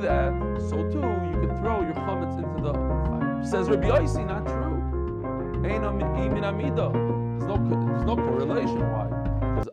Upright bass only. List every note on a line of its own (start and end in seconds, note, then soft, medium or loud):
0.09 0.53 C2 loud
0.55 1.28 F2 loud
1.33 1.63 C2 medium
1.65 1.79 D#2 medium
1.80 2.53 F2 medium
2.58 3.02 C2 loud
3.05 3.77 D#2 loud
3.82 4.12 G#1 loud
4.14 4.28 C2 medium
4.30 5.02 C#2 medium
5.07 5.51 G#1 medium
5.54 6.26 C2 loud
6.31 6.75 F2 loud
6.78 7.50 A#1 medium
7.55 7.99 A#2 loud
8.02 8.74 D#2 medium
8.79 9.22 A#1 loud
9.25 9.63 G#1 loud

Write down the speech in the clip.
that. So too, you could throw your chametz into the fire. Says Rabbi Yosi, not true. There's no there's no correlation. Why? Because